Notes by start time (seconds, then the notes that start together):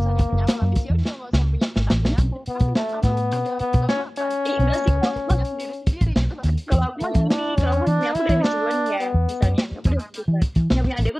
Already playing: F#1 A#3
0.19 kick, closed hi-hat
0.32 F#1
0.47 muted fingered electric bass stroke, snare, closed hi-hat
0.62 F#2
0.75 kick, closed hi-hat
0.90 E2
1.05 snare
1.33 C#2, snare
1.61 snare
1.76 G#1, snare
1.90 A1, snare
2.04 A#1, snare
2.18 B1, kick, closed hi-hat
2.46 B3, muted fingered electric bass stroke, closed hi-hat
2.59 B2, kick, closed hi-hat
2.75 A3, snare
2.89 closed hi-hat
3.03 A2 B3, kick, snare, closed hi-hat
3.17 closed hi-hat
3.32 B2, closed hi-hat
3.46 closed hi-hat
3.59 B3, muted fingered electric bass stroke, closed hi-hat
3.73 B2, kick, closed hi-hat
3.89 C#4, snare
4.16 C#4, closed hi-hat
4.30 closed hi-hat
4.45 closed hi-hat
4.59 B1, closed hi-hat
4.73 closed hi-hat
4.87 C#2, kick, closed hi-hat
5.03 snare
5.16 muted fingered electric bass stroke, closed hi-hat
5.29 B1, kick, closed hi-hat
5.45 closed hi-hat
5.60 closed hi-hat
5.73 closed hi-hat
5.87 muted fingered electric bass stroke, kick, closed hi-hat
6.01 A1, kick, closed hi-hat
6.16 B1, snare
6.43 D#2, closed hi-hat
6.57 closed hi-hat
6.71 E2, kick, closed hi-hat
7.00 A3, muted fingered electric bass stroke, closed hi-hat
7.14 E3, kick, closed hi-hat
7.29 D4, snare
7.57 E2 C#4, kick, snare, closed hi-hat
7.72 closed hi-hat
7.86 E3 D4, closed hi-hat
8.01 snare, closed hi-hat
8.15 E4, muted fingered electric bass stroke, closed hi-hat
8.29 E3, kick, closed hi-hat
8.43 D4, snare
8.71 closed hi-hat
8.86 closed hi-hat
9.00 B3, closed hi-hat
9.14 E2
9.29 closed hi-hat
9.42 F#2, kick, closed hi-hat
9.58 snare
9.71 muted fingered electric bass stroke
9.84 E2, kick, closed hi-hat
9.99 closed hi-hat
10.14 closed hi-hat
10.28 E3
10.41 kick, closed hi-hat
10.55 E3, kick, closed hi-hat
10.70 B1, snare
10.84 kick
10.97 A1, open hi-hat